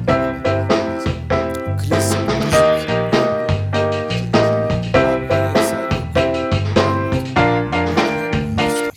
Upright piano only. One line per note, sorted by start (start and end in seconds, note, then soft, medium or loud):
0.08 1.01 C3 medium
0.08 0.27 C4 medium
0.08 0.27 E4 medium
0.08 0.27 G4 loud
0.08 0.27 E5 loud
0.44 0.57 C4 medium
0.44 0.57 E4 medium
0.44 0.57 G4 medium
0.44 0.58 E5 medium
0.69 1.06 C4 medium
0.69 1.06 E4 medium
0.69 1.07 G4 medium
0.69 1.07 E5 medium
1.30 1.67 C4 medium
1.30 1.67 E4 medium
1.30 1.68 G4 medium
1.30 1.68 E5 medium
1.91 2.28 C4 medium
1.91 2.28 E4 medium
1.91 2.28 G4 medium
1.91 2.28 E5 medium
2.52 3.45 D#3 medium
2.52 2.71 A#3 loud
2.52 2.71 D#4 loud
2.52 2.71 G4 medium
2.52 2.71 D#5 loud
2.88 3.00 A#3 medium
2.88 3.00 D#4 medium
2.88 3.01 G4 medium
2.88 3.01 D#5 medium
3.12 3.49 A#3 medium
3.12 3.49 D#4 medium
3.12 3.50 G4 medium
3.12 3.50 D#5 medium
3.73 4.10 A#3 medium
3.73 4.10 D#4 medium
3.73 4.10 G4 medium
3.73 4.10 D#5 medium
4.33 4.70 A#3 medium
4.33 4.70 D#4 medium
4.33 4.71 G4 medium
4.33 4.71 D#5 medium
4.94 5.87 C3 medium
4.94 5.13 C4 loud
4.94 5.13 E4 medium
4.94 5.13 G4 loud
4.94 5.13 E5 loud
5.29 5.42 C4 medium
5.29 5.43 E4 medium
5.29 5.43 G4 medium
5.29 5.43 E5 medium
5.54 5.92 C4 medium
5.54 5.92 E4 medium
5.54 5.92 G4 medium
5.54 5.92 E5 loud
6.16 6.52 C4 medium
6.16 6.53 E4 medium
6.16 6.53 G4 medium
6.16 6.53 E5 medium
6.76 7.13 C4 medium
6.76 7.13 E4 medium
6.76 7.13 G4 medium
6.76 7.13 C5 loud
7.36 8.29 A#2 medium
7.36 7.55 D4 loud
7.36 7.55 F4 loud
7.36 7.55 A#4 medium
7.36 7.55 F5 loud
7.72 7.85 D4 medium
7.72 7.85 F4 medium
7.72 7.85 A#4 medium
7.72 7.85 F5 medium
7.96 8.34 D4 medium
7.96 8.34 F4 medium
7.96 8.34 A#4 medium
7.96 8.34 G5 loud
8.58 8.90 D4 medium
8.58 8.90 F4 medium
8.58 8.90 A#4 medium
8.58 8.90 F5 medium